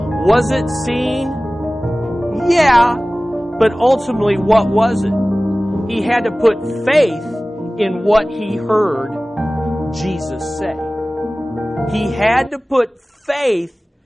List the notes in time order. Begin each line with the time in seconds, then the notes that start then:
Already playing: G#1 D#2 G#4 C5 D#5
0.05 D#4
0.11 G#5
0.30 D#2 G#4
0.51 D#5
0.57 D#4
0.69 G#5
0.87 G#4
1.05 D#4 D#5
1.25 G#5
1.32 D#2
1.44 G#4
1.59 D#4
1.63 D#5
1.82 A#1 A#4
2.03 F4
2.09 F2
2.22 D5
2.32 D4
2.40 F5
2.58 F2 F4
2.76 D5
2.82 D4
2.95 F5
3.12 F4
3.33 D4 D5
3.53 F5
3.58 F2
3.72 F4
3.86 D4
3.93 D5
4.13 C2 G4
4.32 D#4
4.38 G2
4.50 D#5
4.64 C4
4.72 G4
4.92 G2 D#4
5.12 D#5
5.18 C4
5.31 G4
5.45 D#4
5.51 D#4
5.72 F2 G#4
5.95 D#4
6.02 C4
6.17 F5
6.33 D#4
6.39 D#5
6.62 A#2 A#4
6.87 D#4
6.93 F3
7.09 F5
7.25 A#3
7.33 D#5
7.58 F3 D#4
7.80 F5
7.88 A#3
8.05 D#5
8.20 D#4
8.28 D#4
8.48 A#2 A#4
8.72 D4
8.78 A#3
8.95 F5
9.10 D4
9.15 D5
9.37 D#2 G5
9.57 A#4 G5
9.65 A#3
9.79 D#4
10.00 A#4 G5
10.20 D#5
10.41 A#4 G5
10.58 D#4
10.78 A#4 G5
10.98 A#4
11.17 A#4 G5
11.23 A#3
11.37 D#4
11.49 A#2
11.57 A#4 G5
11.77 D2 F5
11.97 A#4 F5
12.03 A#3
12.18 F4
12.37 A#4 F5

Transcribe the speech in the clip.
Was it seen? Yeah. But ultimately, what was it? He had to put faith in what he heard Jesus say. He had to put faith